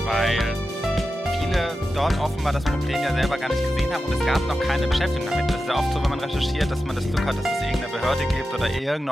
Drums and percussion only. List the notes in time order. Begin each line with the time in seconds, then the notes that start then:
0.12 open hi-hat
0.27 closed hi-hat, high conga
0.41 kick, closed hi-hat, muted conga
0.55 closed hi-hat
0.69 open hi-hat, muted conga
0.84 closed hi-hat
0.97 kick, snare, closed hi-hat, high conga
1.13 closed hi-hat
1.26 open hi-hat, muted conga
1.41 closed hi-hat, low conga
1.54 kick, closed hi-hat, low conga
1.69 closed hi-hat
1.82 open hi-hat, muted conga, low conga
1.98 closed hi-hat
2.10 kick, snare, closed hi-hat, high conga
2.25 closed hi-hat
2.38 open hi-hat
2.53 closed hi-hat, high conga
2.66 kick, closed hi-hat, muted conga
2.81 closed hi-hat
2.95 open hi-hat, muted conga
3.10 closed hi-hat
3.23 kick, snare, closed hi-hat, high conga
3.38 closed hi-hat
3.51 open hi-hat, muted conga
3.66 closed hi-hat
3.79 kick, closed hi-hat
3.94 closed hi-hat
4.08 open hi-hat, muted conga, low conga
4.23 closed hi-hat
4.35 kick, snare, closed hi-hat, high conga
4.51 closed hi-hat
4.64 open hi-hat
4.79 closed hi-hat, high conga
4.92 kick, closed hi-hat, muted conga
5.07 closed hi-hat
5.21 open hi-hat, muted conga
5.35 closed hi-hat
5.49 kick, snare, closed hi-hat, high conga
5.64 closed hi-hat
5.77 open hi-hat, muted conga
5.92 closed hi-hat
6.05 kick, closed hi-hat, low conga
6.20 closed hi-hat
6.33 open hi-hat, muted conga, low conga
6.49 closed hi-hat
6.61 kick, snare, closed hi-hat, high conga
6.76 closed hi-hat
6.89 open hi-hat
7.03 closed hi-hat, high conga
7.17 kick, closed hi-hat, muted conga
7.32 closed hi-hat
7.45 open hi-hat, muted conga
7.61 closed hi-hat
7.74 kick, snare, closed hi-hat, high conga
7.89 closed hi-hat
8.03 open hi-hat
8.18 closed hi-hat
8.30 kick, closed hi-hat
8.45 closed hi-hat
8.58 open hi-hat, muted conga, low conga
8.73 closed hi-hat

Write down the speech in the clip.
weil viele dort offenbar das Problem ja selber gar nicht gesehen haben und es gab noch keine Beschäftigung damit. Es ist ja oft so, wenn man recherchiert, dass man das Glück hat, dass es irgendeine Behörde gibt oder irgendeine